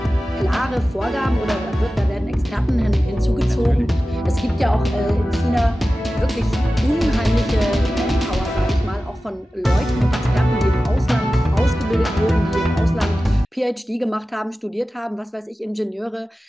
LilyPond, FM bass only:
\new Staff \with { instrumentName = "FM bass" } { \clef bass \time 4/4 \key b \minor \tempo 4 = 125 r1 | b,,16 r8 a,,16 r16 b,,16 r16 b,,8 r16 a,,8 b,,8 dis,8 | e,16 r8 e,16 r16 e,16 r16 b,,8 r16 e,8 e,8 gis,,8 | a,,16 r8 fis,,16 r16 a,,16 r16 a,,8 r16 fis,,8 a,,8 g,,8 |
g,,16 r8 g,,16 r16 e,,16 r16 g,,16 r2 | b,,8 r16 b,16 r16 b,,16 b,8 r16 b,,16 r16 b,,16 b,16 r16 b,,16 dis,16 | e,8 r16 e16 r16 e,16 e8 r16 e,16 e8 e,8 gis,,8 | }